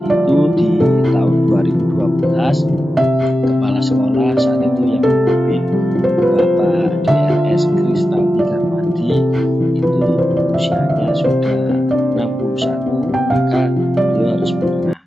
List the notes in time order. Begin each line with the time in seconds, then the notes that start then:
Already playing: D3 F3 G3 F4 E5
0.10 F3 D5
0.32 E3
0.57 F3
0.80 C3 A4
1.04 E4
1.27 E3
1.52 F3
1.74 E3
2.00 E4
2.23 E3 C5
2.48 D3
2.73 E3
2.97 C3 E5
3.22 G4
3.43 C4
3.68 D4
3.91 C4
4.14 G4
4.37 C4 D5
4.60 B3
4.83 C4
5.03 C3 A4
5.27 F4
5.50 F3
5.72 G3
5.95 F3
6.04 C5
6.18 F4
6.22 B4
6.39 F3 C5
6.63 E3
6.86 F3
7.07 D3 E5
7.30 F4
7.51 F3
7.72 G3
7.95 F3
8.17 F4
8.39 F3 D5
8.63 E3
8.86 F3
9.10 C3 A4
9.35 E4
9.60 E3
9.82 F3 B4
10.01 D5
10.08 E3
10.18 C5
10.31 E4
10.37 D5
10.54 E3 E5
10.72 F5
10.78 D3
10.89 E5
11.01 E3
11.07 D5
11.24 C3 C5
11.48 G4
11.69 C4
11.91 D4 D5
12.16 C4
12.39 G4
12.62 C4 E5
12.86 B3
13.09 C4
13.14 G5
13.30 C3 F5
13.54 F4
13.76 F3
13.97 G3 D5
14.20 F3
14.42 F4
14.62 F3 C5
14.85 E3